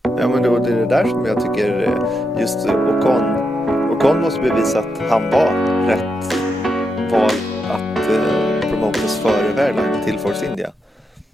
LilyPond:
<<
  \new Staff \with { instrumentName = "Grand piano" } { \time 4/4 \key b \dorian \tempo 4 = 91 <b d' fis'>4 r8 <b d' fis'>16 r16 <b d' fis'>16 r8 <b d' fis'>16 r4 | <gis cis' e'>4 r8 <gis cis' e'>16 r16 <gis cis' e'>16 r8 <gis cis' e'>16 r4 | <ais cis' fis'>4 r8 <ais cis' fis'>16 r16 <ais cis' fis'>16 r8 <ais cis' fis'>16 r4 | <a d' fis'>4 r8 <a d' fis'>16 r16 <a d' fis'>16 r8 <a d' fis'>16 r4 | }
  \new Staff \with { instrumentName = "Nylon-string guitar" } { \clef bass \time 4/4 \key b \dorian <b, d'>8 fis8 d'8 b8 fis8 b8 d'8 fis8 | <cis cis'>8 e8 cis'8 gis8 e8 gis8 cis'8 e8 | <fis, cis'>8 fis8 cis'8 ais8 fis8 ais8 cis'8 fis8 | <d d'>8 fis8 d'8 a8 fis8 a8 d'8 fis8 | }
  \new DrumStaff \with { instrumentName = "Drums" } \drummode { \time 4/4 r4 r4 r4 r4 | r4 r4 r4 r4 | r4 r8 <ss sn>8 r4 <ss sn>4 | r4 ss8 <ss sn>8 r4 r4 | }
>>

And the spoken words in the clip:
Ja, men det, det är det där som jag tycker eh, just eh, Ocon, Ocon måste bevisa att han var rätt val att eh, promotas före Verline till Force India.